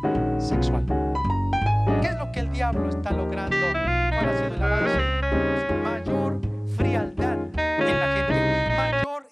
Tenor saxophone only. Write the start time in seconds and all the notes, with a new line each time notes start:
3.51 G4
3.74 E4
3.87 F4
4.11 D#4
4.24 C#4
4.49 F3
4.62 G#3
4.86 C#4
4.99 C4
5.22 C#4
7.58 D#4
7.80 C#4
8.31 D#4
8.69 D#4
8.92 C#4